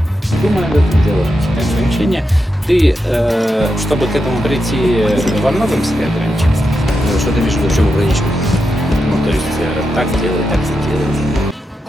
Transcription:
0.32 D1 D2 A2 D3
0.73 G#1 G#2 D#3 G#3
1.55 A#1 A#2 F3 A#3
3.60 G#1 G#2 D#3 G#3
4.43 A#1 A#2 F3 A#3
5.25 G#1 G#2 D#3 G#3
5.65 D1 D2 A2 D3
6.07 A1 A2 E3 A3
6.47 D1 D2 A2 D3
6.88 D1 D2 A2 D3, kick, crash
7.69 D#1 D#2 A#2 D#3, kick, open hi-hat
8.09 F1 F2 C3 F3, kick, crash
8.53 snare
8.90 D1 D2 A2 D3, kick
9.14 snare
9.31 D#1 D#2 A#2 D#3, kick, open hi-hat
10.11 A1 A2 E3 A3, kick, open hi-hat
10.52 D1 D2 A2 D3, kick
10.96 open hi-hat
11.34 G1 G2 D3 G3, kick

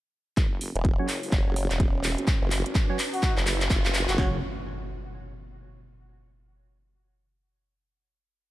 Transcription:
0.37 F#1 C#4 F#4 C#5, kick, clap, closed hi-hat, riser
0.61 open hi-hat
0.76 E1, closed hi-hat
0.85 kick, closed hi-hat
0.99 F#1 F#3 C#4 F#4 C#5
1.09 clap, open hi-hat
1.23 open hi-hat
1.32 F#1, kick, clap, closed hi-hat
1.47 F#1
1.56 open hi-hat
1.71 E1, clap, closed hi-hat
1.80 kick, closed hi-hat
2.04 clap, open hi-hat
2.18 F#1, closed hi-hat
2.28 B4, kick, clap, closed hi-hat
2.42 F#1
2.51 clap, open hi-hat
2.66 G#1, closed hi-hat
2.75 kick, clap, closed hi-hat
2.90 F#3 C#4 F#4 C#5
2.99 clap, open hi-hat
3.14 F#4, open hi-hat
3.23 kick, clap, closed hi-hat
3.38 F#1, clap
3.47 clap, open hi-hat
3.61 clap, closed hi-hat
3.70 F#1, kick, clap, closed hi-hat
3.85 clap
3.94 clap, open hi-hat
4.09 F#1 F#4, clap, closed hi-hat
4.18 F#1 F#3 C#4 F#4 C#5, kick, snare, clap, impact

